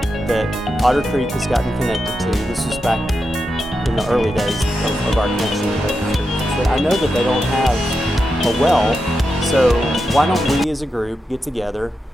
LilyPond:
<<
  \new Staff \with { instrumentName = "Clean electric guitar" } { \time 6/8 \key gis \minor \tempo 4. = 79 gis'16 cis''8 b'16 dis''16 fis''8 dis''16 b'8 cis''16 dis''16 | cis''8 ais'16 dis''8 ais'16 cis''8 ais'16 cis''16 cis''8 | gis'16 cis''8 b'16 dis''16 fis''8 dis''16 b'8 cis''16 dis''16 | gis'8 cis''8 b'8 dis''16 b'16 ais'8 cis''8 |
b'16 ais'16 b'16 gis'8 cis''16 b'16 cis''8 b'16 cis''16 gis'16 | gis'8 cis''8 b'8 dis''16 b'16 ais'8 cis''8 | b'16 ais'16 b'16 gis'8 cis''16 b'16 cis''8 b'16 cis''16 gis'16 | }
  \new Staff \with { instrumentName = "Overdriven electric guitar" } { \time 6/8 \key gis \minor r2. | r2. | r2. | <dis gis b dis'>8 <dis gis b dis'>8 <dis gis b dis'>8 <dis gis b dis'>8 <dis gis b dis'>8 <dis gis b dis'>8 |
<dis gis b dis'>8 <dis gis b dis'>8 <dis gis b dis'>8 <dis gis b dis'>8 <dis gis b dis'>8 <dis gis b dis'>8 | <e gis b e'>8 <e gis b e'>8 <e gis b e'>8 <e gis b e'>8 <e gis b e'>8 <e gis b e'>8 | <cis e ais e'>8 <cis e ais e'>8 <cis e ais e'>8 <cis e ais e'>8 <cis e ais e'>8 <cis e ais e'>8 | }
  \new Staff \with { instrumentName = "Clean electric guitar" } { \clef bass \time 6/8 \key gis \minor << { r8 gis'2 b8 | r8 fis'2~ fis'8 | r8 fis'2 b8 | r2. |
r2. | r2. | r2. | } \\ { gis,4 gis4 dis4 | b,4 fis8 b,8 cis8 dis8 | e,4 e4 b,4 | r2. |
r2. | r2. | r2. | } >> }
  \new Staff \with { instrumentName = "Picked electric bass" } { \clef bass \time 6/8 \key gis \minor gis,,8. gis,,16 r16 dis,8. b,,16 r16 gis,,8 | b,,8. b,,16 r16 fis,8. dis,16 r16 b,,8 | e,8. e,16 r16 b,,8. gis,16 r16 ais,,8 | gis,,8. b,,16 r16 gis,8 gis,8 fis,,16 r16 gis,16 |
gis,,8. fis,,16 r16 fis,16 r16 fis,,16 gis,8 b,,16 r16 | e,,8. gis,,16 r16 e,8 e,8 dis,16 r16 e,16 | fis,,8. e,,16 r16 dis,16 r16 e,,16 fis,8 b,,16 r16 | }
  \new DrumStaff \with { instrumentName = "Drums" } \drummode { \time 6/8 <hh bd>8 hh8 hh8 <hh bd sn>8 hh8 hh8 | <hh bd>8 hh8 hh8 <hh bd sn>8 hh8 hh8 | <hh bd>8 hh8 hh8 <bd tommh>16 sn8 toml16 sn16 sn16 | <cymc bd>8 cymr8 <bd cymr>8 <cymr sn>8 cymr8 cymr8 |
<bd cymr>8 cymr8 <bd cymr>8 <cymr sn>8 cymr8 cymr8 | <cymc bd>8 cymr8 <bd cymr>8 <cymr sn>8 cymr8 cymr8 | <bd cymr>8 cymr8 <bd cymr>8 sn16 sn8 sn16 sn16 sn16 | }
>>